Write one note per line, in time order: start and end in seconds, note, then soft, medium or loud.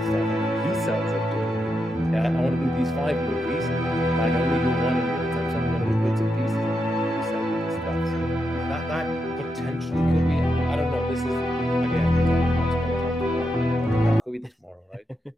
0.00 0.08 A2 soft
0.00 1.95 A2 soft
0.00 0.28 E3 soft
0.00 0.10 C#4 soft
0.00 1.96 C#4 soft
0.00 1.96 E4 soft
0.00 0.10 A4 soft
0.00 0.11 B4 soft
0.00 1.95 B4 soft
0.00 1.95 A5 soft
0.08 1.95 A2 soft
0.41 0.91 C#4 soft
0.72 1.23 E3 soft
1.04 1.55 B4 soft
1.36 1.86 A4 soft
1.67 1.99 E3 soft
1.99 3.87 E2 soft
1.99 5.83 E2 soft
1.99 5.83 B3 medium
1.99 5.83 E4 medium
1.99 5.84 B4 medium
1.99 5.83 G5 medium
2.32 2.82 B2 soft
2.64 3.15 B3 soft
2.95 3.46 B4 soft
3.27 3.79 G4 soft
3.59 4.11 B2 soft
3.92 5.83 E2 soft
4.24 4.76 B3 soft
4.57 5.08 B2 soft
4.89 5.41 B4 soft
5.22 5.74 G4 soft
5.55 5.87 B2 soft
5.86 7.83 A2 soft
5.86 7.83 C#4 soft
5.86 9.67 E4 soft
5.86 9.67 B4 soft
5.86 7.83 A5 medium
6.20 6.72 E3 soft
6.52 7.05 C#4 soft
6.85 7.39 B4 soft
7.18 7.73 E4 soft
7.52 7.87 E3 soft
7.87 9.87 E2 soft
7.87 9.71 E2 soft
7.87 9.67 B3 soft
7.87 9.67 G5 soft
8.21 8.76 B2 soft
8.55 9.10 B3 soft
8.89 9.44 B4 soft
9.23 9.78 G4 soft
9.57 9.92 B2 soft
9.90 10.47 E1 soft
9.90 10.48 E2 soft
9.90 11.87 E2 soft
9.90 10.07 G3 soft
9.90 13.82 B3 soft
9.90 13.83 B4 soft
10.10 10.26 B3 soft
10.26 10.79 B2 soft
10.26 10.43 E4 soft
10.44 10.60 G4 soft
10.59 11.12 B3 soft
10.59 10.76 E4 soft
10.77 10.93 B3 soft
10.92 11.09 G3 soft
10.92 11.45 B4 soft
11.10 11.26 B3 soft
11.25 11.43 E4 soft
11.25 11.78 G4 soft
11.43 11.59 G4 soft
11.58 12.10 B2 soft
11.58 11.75 E4 soft
11.75 11.91 B3 soft
11.90 12.45 E1 soft
11.90 12.45 E2 soft
11.90 13.83 E2 soft
11.90 12.06 G3 soft
12.08 12.24 B3 soft
12.24 12.76 B3 soft
12.24 12.41 E4 soft
12.41 12.57 G4 soft
12.57 13.09 B2 soft
12.57 12.73 E4 soft
12.74 12.90 B3 soft
12.88 13.06 G3 soft
12.88 13.40 B4 soft
13.08 13.23 B3 soft
13.21 13.38 E4 soft
13.21 13.73 G4 soft
13.39 13.55 G4 soft
13.54 13.86 B2 soft
13.54 13.71 E4 soft
13.71 13.87 B3 soft
13.86 14.20 A1 medium
13.86 14.20 A2 medium
13.86 14.20 B3 soft
13.86 14.02 B3 medium
13.86 14.20 C#5 medium
14.04 14.20 C#4 soft